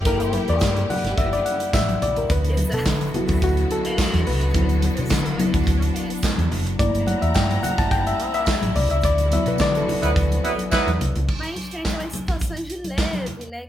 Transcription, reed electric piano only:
X:1
M:4/4
L:1/16
Q:1/4=107
K:D
V:1 name="Reed electric piano"
_B3 d3 f2 e d f2 e2 d B | B3 A3 F2 F2 A4 B2- | B2 z12 z2 | d2 f e g2 f a g e2 e3 d e |
d2 e B d A2 B6 z3 | z16 |]
V:2 name="Reed electric piano"
[_B,EA]16 | z6 [F,B,E]6 z4 | [F,B,E]2 z4 [F,B,E]8- [F,B,E]2 | [A,_B,E]16 |
z2 [F,B,E]2 z12 | z16 |]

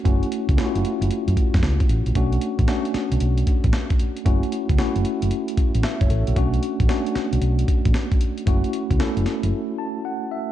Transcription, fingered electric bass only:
X:1
M:4/4
L:1/16
Q:"Swing 16ths" 1/4=114
K:Bm
V:1 name="Fingered electric bass" clef=bass
F,,, z2 C,, z F,,, z F,,, z F,, z F,, C,, z A,,, ^A,,, | B,,,2 z A,,, z3 B,,, B,,,2 z A,,, z4 | F,,, z2 C,, z F,,, z F,,, z3 A,,, z F,,, A,,, ^A,,, | B,,,2 z A,,, z3 B,,, B,,,2 z A,,, z4 |
F,,, z2 C,, z F,,, z F,,, z8 |]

